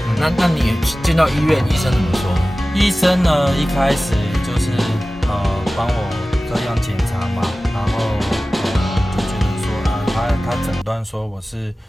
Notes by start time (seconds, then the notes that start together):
Already playing: A#1 A#2 C5
0.17 D#4, ride
0.27 C2 F4
0.38 C#2 C5, snare, ride
0.60 F2 F4, kick, ride
0.82 C#2 C#3, kick, ride
1.04 C#2 C#5, kick, ride
1.26 F#1 C#4, snare
1.37 high tom
1.48 G#1 D#4, mid tom
1.60 floor tom
1.70 F#1 F#3, kick, crash
1.92 F#4, kick, ride
2.13 G#4, snare, ride
2.36 F#1 F#4, kick, ride
2.58 C#2 C#4, ride
2.80 D#2 F#4, kick, ride
3.02 C#2 C#4, snare, ride
3.24 F1 F3, kick, ride
3.46 F1 F3, ride
3.68 F4, ride
3.90 C5, snare, ride
4.12 F1 D#4, kick, ride
4.23 F4
4.34 C#4, kick, ride
4.56 G#1 F4, kick, ride
4.78 C#4, snare, ride
5.00 F4, ride
5.22 D#2 D#3, kick, ride
5.45 F#4, kick, ride
5.66 A#4, snare, ride
5.89 C2 F#4, kick, ride
6.10 A#1 D#4, ride
6.33 C#2 F#4, kick, ride
6.55 C2 D#4, snare, ride
6.77 A#1 F#4, kick, ride
6.99 A#1 A#2, kick, ride
7.21 F4, ride
7.43 C5, snare, ride
7.65 A#1 F4, kick, ride
7.87 C#4, kick, snare
7.98 snare
8.08 C#2 F4
8.20 snare
8.31 C#4, snare
8.53 F4, snare
8.64 snare
8.75 F#1 F#3 G#4, kick, crash
8.97 F#1 F#4, kick, ride
9.18 G#4, snare, ride
9.41 G#1 F#4, kick, ride
9.63 C#2 C#4, ride
9.85 G#1 G#4, kick, ride
10.07 F#1 C#4, snare, ride
10.29 F1 F3, kick, ride
10.51 F1 F3 C5, ride
10.73 F4, ride